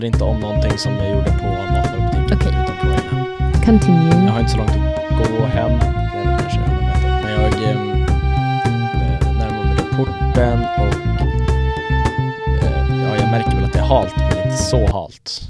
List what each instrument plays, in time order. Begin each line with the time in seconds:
0.13 fingered electric bass C2, violin section D#4 D#5, cajon bass
0.42 muted conga
0.56 fingered electric bass C2
0.70 cajon bass, cajon slap, high conga
0.85 fingered electric bass C3
0.99 low conga
1.13 fingered electric bass C2, cajon slap
1.27 fingered electric bass C2, violin section F4 F5, cajon bass, muted conga, low conga
1.42 fingered electric bass A1
1.70 fingered electric bass C2
1.84 cajon bass, cajon slap, high conga
1.98 fingered electric bass A1
2.12 fingered electric bass C2, violin section F#4 F#5, high conga
2.26 fingered electric bass B1, cajon slap
2.41 fingered electric bass C2, cajon bass
2.68 muted conga
2.83 fingered electric bass C2, cajon slap
2.97 cajon bass, cajon slap, high conga
3.12 fingered electric bass C3
3.40 fingered electric bass C2, cajon slap
3.54 fingered electric bass C2, violin section G4 G5, cajon bass, muted conga, low conga
3.68 fingered electric bass C2
3.82 fingered electric bass C3, muted conga
4.11 fingered electric bass A#2, cajon bass, cajon slap, high conga
4.39 fingered electric bass B1, high conga
4.54 cajon slap
4.68 fingered electric bass C2, violin section D#4 D#5, cajon bass
4.96 muted conga
5.10 fingered electric bass C2, cajon slap
5.24 cajon bass, cajon slap, high conga
5.39 fingered electric bass C3
5.53 low conga
5.67 fingered electric bass C2, cajon slap
5.81 fingered electric bass C2, violin section F4 F5, cajon bass, muted conga, low conga
5.96 fingered electric bass A1
6.24 fingered electric bass C2
6.38 cajon bass, cajon slap, high conga
6.52 fingered electric bass A1
6.66 fingered electric bass C2, violin section F#4 F#5, high conga
6.80 fingered electric bass B1, cajon slap
6.95 fingered electric bass C2, cajon bass
7.23 muted conga
7.37 fingered electric bass C2, cajon slap
7.51 cajon bass, cajon slap, high conga
7.65 fingered electric bass C3
7.94 fingered electric bass C2, cajon slap
8.07 fingered electric bass C2, violin section G4 G5, cajon bass, muted conga, low conga
8.22 fingered electric bass C2
8.37 fingered electric bass C3, muted conga
8.65 fingered electric bass A#2, cajon bass, cajon slap, high conga
8.93 fingered electric bass B1, high conga
9.08 high conga
9.21 fingered electric bass C2, violin section G4 G5, cajon bass
9.50 muted conga
9.64 fingered electric bass C2, cajon slap
9.78 cajon bass, cajon slap, high conga
9.92 fingered electric bass C3
10.07 low conga
10.21 fingered electric bass C2, cajon slap
10.35 fingered electric bass C2, violin section F4 F5, cajon bass, muted conga, low conga
10.49 fingered electric bass A1
10.64 muted conga
10.77 fingered electric bass C2, cajon slap
10.92 cajon bass, cajon slap, high conga
11.05 fingered electric bass A1
11.20 fingered electric bass C2, violin section A4 A5, high conga
11.33 fingered electric bass B1, cajon slap
11.48 fingered electric bass C2, cajon bass
11.77 muted conga
11.90 fingered electric bass C2, cajon slap
12.05 cajon bass, cajon slap, high conga
12.18 fingered electric bass C3
12.47 fingered electric bass C2, cajon slap
12.61 fingered electric bass C2, violin section G4 G5, cajon bass, muted conga, low conga
12.75 fingered electric bass C2
12.89 fingered electric bass C3, muted conga
13.04 cajon slap
13.18 fingered electric bass A#2, cajon bass, cajon slap, high conga
13.46 fingered electric bass B1, high conga
13.61 cajon slap
13.74 fingered electric bass C2, violin section D#4 D#5, cajon bass
14.03 muted conga
14.17 fingered electric bass C2
14.31 cajon bass, cajon slap, high conga
14.44 fingered electric bass C3
14.59 low conga
14.73 fingered electric bass C2, cajon slap
14.87 fingered electric bass C2, violin section F4 F5, cajon bass, muted conga, low conga